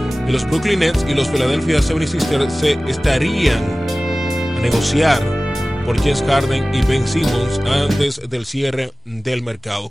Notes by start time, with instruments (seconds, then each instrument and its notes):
Already playing: fingered electric bass B1, grand piano B2 A3 B3 D#4 F#4, tonewheel organ D#3 A3 B3 F#4
0.07 horn section A3 D#4 F#4
0.11 closed hi-hat
0.52 fingered electric bass D#2, closed hi-hat, tambourine
0.91 fingered electric bass E2, tonewheel organ D3 G3 D#4, grand piano E3 B3 D4 E4, horn section B3 D4 G4, kick, closed hi-hat, tambourine
0.95 tonewheel organ B3, grand piano G4
1.01 tonewheel organ E4
1.35 closed hi-hat, tambourine
1.78 kick, snare, closed hi-hat
2.19 grand piano B3 D4 E4 F#4, snare, closed hi-hat, tambourine
2.28 grand piano G4
2.61 tonewheel organ E4 G4, closed hi-hat
2.84 grand piano E4 A4
3.04 fingered electric bass E2, grand piano E4 B4, tonewheel organ A4, kick, closed hi-hat, tambourine
3.26 grand piano B3 E4, tonewheel organ G4 B4
3.45 fingered electric bass F2, tonewheel organ D3 A3 C4 F4, grand piano C4 D4 E4 A4, kick, closed hi-hat, tambourine
3.54 grand piano F4
3.86 horn section A4 C5, closed hi-hat, tambourine
4.30 closed hi-hat
4.70 fingered electric bass G1, grand piano G2 A3 D4 F4, tonewheel organ D3 G3 B3 E4, horn section D4 F4 A4, snare, closed hi-hat, tambourine
4.74 grand piano B3 G4, tonewheel organ F4
5.14 closed hi-hat
5.55 fingered electric bass F1, closed hi-hat, tambourine
5.96 fingered electric bass G1, grand piano G2 G3 C4 E4 G4, tonewheel organ E3 G3 C4 G4, horn section C4 E4 G4, kick, closed hi-hat, tambourine
6.40 closed hi-hat, tambourine
6.82 kick, snare, closed hi-hat
7.21 fingered electric bass G1, grand piano G2 G3 B4, tonewheel organ D3 G3 G4 B4, tambourine
7.25 grand piano D4 F#4, snare
7.32 grand piano G4
7.89 snare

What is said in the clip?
y los Brooklyn Nets y los Philadelphia 76ers se estarían a negociar por Jess Harden y Ben Simmons antes del cierre del mercado.